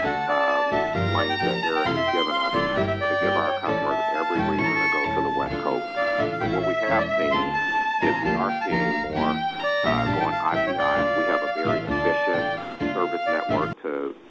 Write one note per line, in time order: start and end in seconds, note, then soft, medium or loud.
0.03 0.23 D2 medium
0.03 0.13 D3 medium
0.03 0.13 A3 medium
0.03 0.23 D4 medium
0.03 0.13 D4 medium
0.03 0.23 F#4 medium
0.03 0.13 F#4 medium
0.03 0.23 A4 medium
0.03 0.26 F#5 medium
0.03 0.95 A5 medium
0.28 0.70 D5 medium
0.71 0.91 A1 medium
0.71 0.80 D3 medium
0.71 0.81 A3 medium
0.71 0.91 D4 medium
0.71 0.81 D4 medium
0.71 0.91 F#4 medium
0.71 0.81 F#4 medium
0.71 0.91 A4 medium
0.71 0.93 E5 medium
0.93 1.14 G1 medium
0.93 1.03 D3 medium
0.93 1.04 F3 medium
0.93 1.04 A#3 medium
0.93 1.04 D4 medium
0.93 1.14 F4 medium
0.93 1.14 G4 medium
0.93 1.04 G4 medium
0.93 1.14 A#4 medium
0.93 1.16 F5 medium
0.93 1.87 A#5 medium
1.18 1.23 D5 medium
1.29 1.34 G5 medium
1.39 1.59 D2 medium
1.39 1.57 D3 medium
1.39 1.57 F3 medium
1.39 1.58 A#3 medium
1.39 1.58 D4 medium
1.39 1.59 F4 soft
1.39 1.59 G4 soft
1.39 1.58 G4 medium
1.39 1.59 A#4 soft
1.39 1.50 G5 medium
1.62 1.68 A5 medium
1.76 1.86 G5 medium
1.85 2.04 F2 medium
1.85 1.95 C3 medium
1.85 1.95 E3 medium
1.85 1.95 A3 medium
1.85 1.95 C4 medium
1.85 2.04 E4 medium
1.85 2.04 F4 medium
1.85 1.95 F4 medium
1.85 2.04 A4 medium
1.85 1.96 F5 medium
1.85 2.74 C6 medium
1.97 2.09 E5 medium
2.07 2.18 G5 medium
2.31 2.42 F5 medium
2.43 2.48 F5 medium
2.52 2.72 C2 medium
2.52 2.62 C3 medium
2.52 2.63 E3 medium
2.52 2.63 A3 medium
2.52 2.63 C4 medium
2.52 2.72 E4 medium
2.52 2.72 F4 medium
2.52 2.63 F4 medium
2.52 2.72 A4 medium
2.52 2.77 D5 medium
2.75 2.95 G1 medium
2.75 2.85 G3 medium
2.75 2.85 A#3 medium
2.75 2.95 E4 medium
2.75 2.85 E4 medium
2.75 2.95 G4 medium
2.75 2.86 G4 medium
2.75 2.96 A#4 medium
2.75 2.82 E5 medium
2.75 3.67 G5 medium
2.87 2.93 E5 medium
3.01 3.47 D5 medium
3.21 3.41 G1 medium
3.21 3.39 G3 soft
3.21 3.39 A#3 medium
3.21 3.41 E4 soft
3.21 3.39 E4 medium
3.21 3.41 G4 soft
3.21 3.39 G4 medium
3.21 3.41 A#4 medium
3.46 3.56 C#5 medium
3.66 3.86 A1 medium
3.66 3.77 E3 medium
3.66 3.77 A3 medium
3.66 3.86 C#4 medium
3.66 3.77 C#4 medium
3.66 3.86 E4 medium
3.66 3.77 E4 medium
3.66 3.86 A4 medium
3.66 3.89 D5 medium
3.66 4.60 A5 medium
3.90 4.11 E5 medium
4.15 4.35 F5 medium
4.35 4.55 E1 medium
4.35 4.45 E3 medium
4.35 4.45 A3 medium
4.35 4.55 C#4 medium
4.35 4.45 C#4 medium
4.35 4.55 E4 medium
4.35 4.45 E4 medium
4.35 4.55 A4 medium
4.39 4.49 G5 medium
4.58 4.78 A1 medium
4.58 4.67 E3 medium
4.58 4.68 A3 medium
4.58 4.78 C#4 medium
4.58 4.68 C#4 medium
4.58 4.78 E4 medium
4.58 4.68 E4 medium
4.58 4.78 A4 medium
4.58 5.06 C#6 medium
4.63 4.67 A5 medium
4.63 4.72 A#5 medium
4.75 5.04 A5 medium
5.04 5.24 E1 medium
5.04 5.22 E3 medium
5.04 5.22 A3 soft
5.04 5.24 C#4 soft
5.04 5.22 C#4 medium
5.04 5.24 E4 soft
5.04 5.22 E4 medium
5.04 5.24 A4 soft
5.04 5.49 A5 medium
5.33 5.38 B1 soft
5.38 5.43 C2 soft
5.44 5.49 C#2 medium
5.49 5.70 D2 medium
5.49 5.60 D3 medium
5.49 5.60 A3 medium
5.49 5.70 D4 medium
5.49 5.61 D4 medium
5.49 5.70 F4 soft
5.49 5.61 F4 medium
5.49 5.70 A4 medium
5.49 6.38 F5 medium
5.96 6.20 D5 medium
6.18 6.38 A1 medium
6.18 6.28 D3 medium
6.18 6.29 A3 medium
6.18 6.39 D4 medium
6.18 6.29 D4 medium
6.18 6.38 F4 medium
6.18 6.29 F4 medium
6.18 6.39 A4 medium
6.18 6.24 E5 medium
6.32 6.44 F5 medium
6.40 6.61 A1 medium
6.40 6.51 E3 medium
6.40 6.52 A3 medium
6.40 6.61 C#4 medium
6.40 6.52 C#4 medium
6.40 6.61 E4 medium
6.40 6.52 E4 medium
6.40 6.62 A4 medium
6.40 7.34 E5 medium
6.40 6.46 G5 medium
6.52 6.58 F5 medium
6.63 6.88 E5 medium
6.86 7.07 E1 medium
6.86 7.05 E3 medium
6.86 7.05 A3 medium
6.86 7.07 C#4 soft
6.86 7.05 C#4 medium
6.86 7.07 E4 soft
6.86 7.06 E4 medium
6.86 7.07 A4 soft
6.86 6.98 C#5 medium
6.97 7.03 D5 medium
7.09 7.31 E5 medium
7.17 7.22 B1 soft
7.22 7.28 C2 medium
7.28 7.33 C#2 medium
7.28 7.42 C6 medium
7.33 7.53 D2 medium
7.33 7.43 D3 medium
7.33 7.43 A3 medium
7.33 7.53 C4 medium
7.33 7.43 C4 medium
7.33 7.53 D4 medium
7.33 7.53 F4 medium
7.33 7.43 F4 medium
7.33 8.23 A5 medium
7.54 7.98 A5 medium
8.01 8.21 A1 medium
8.01 8.11 D3 medium
8.01 8.11 A3 medium
8.01 8.21 C4 medium
8.01 8.11 C4 medium
8.01 8.21 D4 medium
8.01 8.21 F4 medium
8.01 8.12 F4 medium
8.01 8.23 A#5 medium
8.24 8.44 D2 medium
8.24 8.33 D3 medium
8.24 8.34 F3 medium
8.24 8.44 A#3 medium
8.24 8.34 A#3 medium
8.24 8.34 D4 medium
8.24 8.44 F4 medium
8.24 8.44 G4 medium
8.24 8.34 G4 medium
8.24 9.11 F5 medium
8.24 8.35 A5 medium
8.49 8.59 G5 medium
8.61 8.65 A5 medium
8.69 8.90 D2 medium
8.69 8.87 D3 medium
8.69 8.87 F3 medium
8.69 8.87 A#3 medium
8.69 8.89 A#3 soft
8.69 8.87 D4 medium
8.69 8.89 F4 soft
8.69 8.90 G4 medium
8.69 8.87 G4 medium
8.69 9.03 A#5 medium
8.99 9.04 C#2 soft
9.04 9.09 D2 medium
9.10 9.15 D#2 medium
9.15 9.35 E2 medium
9.15 9.24 E3 medium
9.15 9.25 G3 medium
9.15 9.35 A#3 medium
9.15 9.35 E4 medium
9.15 9.25 E4 medium
9.15 9.35 G4 medium
9.15 9.61 G5 medium
9.60 9.83 D5 medium
9.60 10.07 A#5 medium
9.83 10.03 A#1 medium
9.83 9.93 E3 medium
9.83 9.93 G3 medium
9.83 10.03 A#3 medium
9.83 10.03 E4 medium
9.83 9.93 E4 medium
9.83 10.03 G4 medium
9.83 9.90 E5 medium
9.97 10.19 F5 medium
10.05 10.25 A1 medium
10.05 10.15 D3 medium
10.05 10.16 G3 medium
10.05 10.26 A3 medium
10.05 10.25 D4 medium
10.05 10.16 D4 medium
10.05 10.16 E4 medium
10.05 10.26 G4 medium
10.05 10.50 A5 medium
10.20 10.25 G5 medium
10.32 10.42 F5 medium
10.51 10.71 A1 medium
10.51 10.69 E3 soft
10.51 10.69 G3 medium
10.51 10.71 A3 soft
10.51 10.71 C#4 soft
10.51 10.69 C#4 medium
10.51 10.69 E4 medium
10.51 10.71 G4 medium
10.51 10.98 G5 medium
10.55 10.66 E5 medium
10.67 10.71 C#5 medium
10.78 10.85 B1 soft
10.78 11.44 D5 medium
10.86 10.91 C2 soft
10.91 10.97 C#2 medium
10.96 11.17 D2 medium
10.96 11.06 D3 medium
10.96 11.06 A3 medium
10.96 11.16 A3 medium
10.96 11.16 D4 medium
10.96 11.07 D4 medium
10.96 11.16 F4 medium
10.96 11.07 F4 medium
10.96 11.88 F5 medium
11.46 11.50 D5 medium
11.57 11.61 F5 medium
11.65 11.85 A1 medium
11.65 11.74 D3 medium
11.65 11.85 A3 medium
11.65 11.75 A3 medium
11.65 11.85 D4 medium
11.65 11.75 D4 medium
11.65 11.85 F4 medium
11.65 11.75 F4 medium
11.65 11.78 E5 medium
11.87 12.08 D2 medium
11.87 11.97 D3 medium
11.87 12.07 A3 medium
11.87 11.97 A3 medium
11.87 12.07 D4 medium
11.87 11.98 D4 medium
11.87 12.08 F4 medium
11.87 11.98 F4 medium
11.87 12.55 D5 medium
11.87 12.35 A5 medium
12.34 12.54 A1 medium
12.34 12.52 D3 medium
12.34 12.54 A3 soft
12.34 12.52 A3 medium
12.34 12.54 D4 soft
12.34 12.52 D4 medium
12.34 12.54 F4 medium
12.34 12.53 F4 medium
12.34 12.59 G5 medium
12.57 12.80 F5 medium
12.80 13.00 D2 medium
12.80 12.90 D3 medium
12.80 13.00 A3 medium
12.80 12.90 A3 medium
12.80 13.00 D4 medium
12.80 12.90 D4 medium
12.80 13.00 F4 medium
12.80 12.91 F4 medium
12.80 13.73 F5 medium
13.27 13.37 D5 medium
13.49 13.68 A1 medium
13.49 13.59 D3 medium
13.49 13.69 A3 medium
13.49 13.59 A3 medium
13.49 13.69 D4 medium
13.49 13.59 D4 medium
13.49 13.69 F4 medium
13.49 13.59 F4 medium
13.49 13.55 E5 medium
13.61 13.71 F5 medium